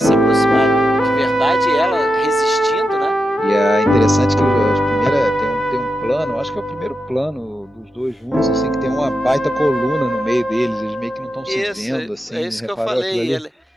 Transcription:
0.04 A1 A2 C4 E4 G4 A4
0.51 C4 E4 A4
0.99 B4
1.93 A4
2.88 G4
3.38 A4
3.86 G1 G2 B3 D4 G4 B4
4.37 B3 D4 G4
8.32 A1 C4 E4 C5
8.36 A4

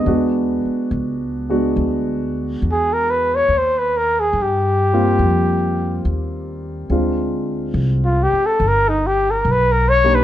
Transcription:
Already playing: D#5
0.06 E2 G#3 B3 D4 F#4
0.65 muted upright bass stroke
0.91 C#2
1.50 G#3 B3 D4 F#4
1.76 D2
2.62 E2
2.71 G#4
2.93 A#4
3.10 B4
3.35 C#5
3.48 D#2
3.58 C5
3.78 B4
3.97 A#4
4.20 G#4
4.33 G2
4.42 G4
4.93 G3 A#3 C4 F4
5.19 F2
6.05 D#2
6.90 D2 G#3 C4 D4 F4
7.74 C2
8.05 F4
8.22 G4
8.33 muted upright bass stroke
8.46 A4
8.60 G1
8.68 A#4
8.89 D#4
9.06 G4
9.31 A#4
9.45 B1
9.51 B4
9.71 A#4
9.89 C#5
10.04 A#3 D4 D#4 G4
10.15 B4

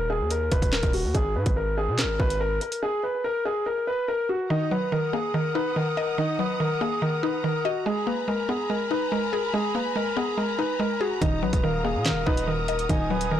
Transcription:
Already playing: D#1
0.10 G#4
0.20 D#2
0.31 A#4, closed hi-hat
0.52 D#1 B4, kick, closed hi-hat
0.62 D#1, kick, closed hi-hat
0.73 A#4, snare, clap
0.83 D#1, kick, closed hi-hat
0.93 F#4, open hi-hat
1.04 D#2
1.15 G#1 G#4, kick, closed hi-hat
1.36 G#2 B4
1.46 G#1, kick, closed hi-hat
1.57 A#4
1.78 G#4
1.88 B2
1.98 A#4, snare, clap, closed hi-hat
2.04 G#1
2.20 G#1 B4, kick
2.30 closed hi-hat
2.40 A#4
2.61 A#4, closed hi-hat
2.72 closed hi-hat
2.83 G#4
3.03 B4
3.24 A#4
3.45 G#4
3.66 A#4
3.87 B4
4.08 A#4
4.29 F#4
4.50 D#3 D#4 F#5 A#5 D#6
4.71 F#3 B4
4.92 D#3 A#4
5.13 A#3 G#4
5.34 D#3 A#4
5.55 D#4 B4
5.76 D#3 A#4
5.97 A#4 D#5
6.18 D#3 D#4
6.39 F#3 B4
6.60 D#3 A#4
6.81 A#3 G#4
7.02 D#3 A#4
7.23 D#4 B4
7.44 D#3 A#4
7.65 F#4 D#5
7.86 G#3 G#4 G#5 B5
8.07 A#3 B4
8.28 G#3 A#4
8.49 B3 G#4
8.70 G#3 A#4
8.91 D#4 B4
9.12 G#3 A#4
9.33 G#4 A#4
9.54 G#3 G#4
9.75 A#3 B4
9.96 G#3 A#4
10.17 B3 G#4
10.37 G#3 A#4
10.59 D#4 B4
10.80 G#3 A#4
11.01 F#4 G#4
11.22 D#1 D#3 D#4 F#4 D#6, kick, closed hi-hat
11.42 A#1 F#3 B4
11.53 D#1, kick, closed hi-hat
11.64 D#3 A#4 F5
11.84 A#3 G#4
11.95 A#2
12.05 D#3 A#4, snare, clap, closed hi-hat
12.11 D#1
12.26 D#1 D#4 B4 D#5, kick
12.37 closed hi-hat
12.47 D#3 A#4
12.68 A#4 D#5, closed hi-hat
12.79 closed hi-hat
12.89 D#1 D#3 D#4 G#5, kick, closed hi-hat
13.10 F#3 B4
13.21 closed hi-hat
13.31 D#3 A#4

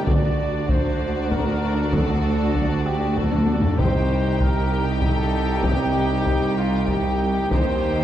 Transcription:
0.05 D2 D3 D4 F#4 D5, taiko
0.69 C5, taiko
1.31 A#4, taiko
1.93 A4, taiko
2.55 taiko
2.85 G4
3.16 A4, taiko
3.32 taiko high
3.46 taiko high
3.63 taiko low
3.78 C2 G3 D#4 G4 C5 G5, taiko
4.40 A#4, taiko
5.02 A4, taiko
5.64 G4, taiko
6.26 taiko
6.58 F4
6.88 G4, taiko
7.50 D#2 G3 D#4 G4 C5 G5, taiko

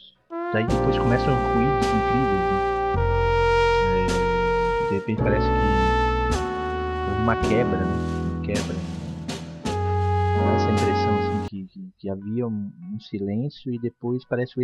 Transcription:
0.32 F4
0.68 A#1 G3 A#3 C4 D4 F4 G4, brush sweep, snare
1.81 brush sweep, snare, hi-hat pedal
2.94 F1 A#4, brush sweep
4.08 A#4, brush sweep, snare, hi-hat pedal
4.80 muted upright bass stroke
5.17 B1 A3 B3 C#4 A4, brush sweep
5.21 D4 F#4
6.30 D#2, brush sweep, snare, hi-hat pedal
6.35 F#4
7.41 E2 G#3 B3 D4 E4 F#4, brush sweep, snare
8.54 brush sweep, snare, hi-hat pedal
9.28 snare
9.65 F#2 G#4, brush sweep, snare
10.35 G#3 A#3
10.40 C#4 D#4
10.45 F#4
10.77 brush sweep, snare, hi-hat pedal

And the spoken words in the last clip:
Daí depois começam ruídos incríveis, né? É, de repente parece que houve uma quebra, né? Uma quebra. Né? Dá essa impressão assim que, que, que havia um, um, silêncio e depois parece o